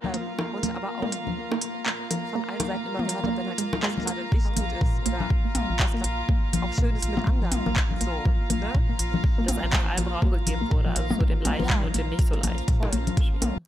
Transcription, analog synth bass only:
4.57 4.75 A#1 loud
4.81 5.00 A#2 medium
5.06 5.24 A#1 medium
5.55 5.65 A#1 medium
5.69 5.85 A#1 loud
6.04 6.23 A#1 medium
6.53 6.72 A#1 loud
6.78 6.96 A#2 medium
7.02 7.21 A#1 medium
7.52 7.62 A#1 medium
7.66 7.82 A#1 loud
8.01 8.19 A#1 medium
8.50 8.69 A#1 loud
8.75 8.93 A#2 medium
8.99 9.18 A#1 medium
9.48 9.59 A#1 medium
9.63 9.79 A#1 loud
9.98 10.16 A#1 medium
10.47 10.65 A#1 loud
10.71 10.90 A#2 medium
10.96 11.14 A#1 medium
11.45 11.55 A#1 medium
11.60 11.75 A#1 medium
11.94 12.13 A#1 medium
12.43 12.62 A#1 loud
12.68 12.87 A#2 medium
12.93 13.11 A#1 medium
13.42 13.52 A#1 medium

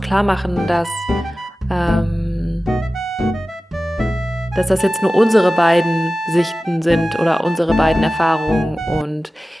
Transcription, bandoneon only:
0.58 0.69 G5 medium
0.72 0.77 A5 medium
0.84 1.20 B5 medium
1.24 1.30 G5 medium
1.37 1.48 B5 medium
2.68 2.81 D#5 medium
2.81 2.87 E5 medium
2.95 3.30 F#5 medium
3.34 3.45 D#5 medium
3.48 3.59 E5 medium
3.73 3.99 D5 medium
3.99 4.48 E5 medium
4.52 4.64 G#5 medium
4.78 6.60 A5 loud
6.38 6.62 E5 medium
6.65 6.76 G5 medium
6.91 7.40 G#5 medium
7.44 7.56 A5 medium
7.71 8.51 A5 medium
8.51 8.62 G#5 medium
8.77 9.01 F#5 medium

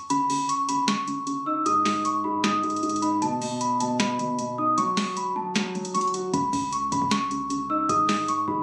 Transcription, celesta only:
0.10 0.47 B5 loud
0.49 0.65 C#6 medium
0.69 0.84 B5 medium
0.88 1.43 C#6 medium
1.46 1.62 E6 medium
1.66 2.02 D#6 loud
2.05 2.21 C#6 medium
2.24 2.40 B5 medium
2.44 2.99 D#6 medium
3.02 3.18 B5 medium
3.22 3.59 A5 loud
3.61 3.76 B5 medium
3.80 3.96 A5 medium
4.00 4.55 B5 medium
4.58 4.74 D#6 medium
4.78 5.14 C#6 loud
5.17 5.32 B5 medium
5.36 5.91 A5 medium
5.94 6.10 C#6 medium
6.34 6.70 B5 loud
6.72 6.88 C#6 medium
6.92 7.08 B5 medium
7.11 7.66 C#6 medium
7.70 7.85 E6 medium
7.89 8.26 D#6 loud
8.28 8.44 C#6 medium
8.48 8.63 B5 medium

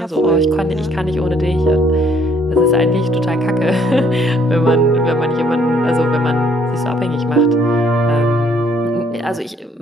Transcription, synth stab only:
0.16 1.63 D#4 medium
0.16 1.63 F#4 medium
0.16 1.63 A#4 medium
1.66 2.54 D#4 medium
1.66 2.55 F#4 soft
1.66 2.56 A#4 medium
2.56 4.62 D#4 medium
2.56 4.62 F#4 medium
2.56 4.62 B4 medium
4.66 7.02 B3 medium
4.66 7.02 G#4 medium
4.66 7.02 A#4 medium
7.36 9.39 D4 medium
7.36 9.39 F4 medium
7.36 9.39 A#4 medium

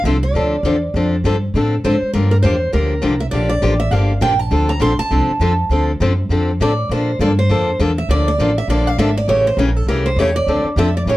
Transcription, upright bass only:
0.04 0.33 C2 medium
0.34 0.62 D2 medium
0.63 0.93 E2 medium
0.94 1.23 F2 medium
1.24 1.53 G2 medium
1.54 1.83 A2 medium
1.84 2.00 G#2 medium
2.01 muted upright bass stroke soft
2.14 2.42 G2 medium
2.43 2.72 E2 medium
2.73 3.02 D2 medium
3.03 3.32 C2 medium
3.33 3.62 A#1 medium
3.62 3.90 A1 medium
3.91 4.20 G1 medium
4.21 4.50 A#1 medium
4.51 4.79 D2 medium
4.80 4.97 A#1 medium
4.99 muted upright bass stroke soft
5.11 5.27 C2 medium
5.28 muted upright bass stroke soft
5.40 5.69 F2 medium
5.69 5.99 D2 medium
6.00 6.29 F#2 medium
6.29 6.59 F2 medium
6.60 6.89 A2 medium
6.89 7.19 A#2 medium
7.19 7.48 G2 medium
7.50 7.78 F2 medium
7.79 8.08 E2 medium
8.09 8.38 D2 medium
8.38 8.67 A1 medium
8.68 8.97 A#1 medium
8.98 9.27 G#1 medium
9.28 9.56 A1 medium
9.57 9.86 A#1 medium
9.87 10.16 C2 medium
10.16 10.46 E2 medium
10.47 10.63 D2 medium
10.64 muted upright bass stroke soft
10.76 11.05 F2 medium
11.06 11.16 A2 medium

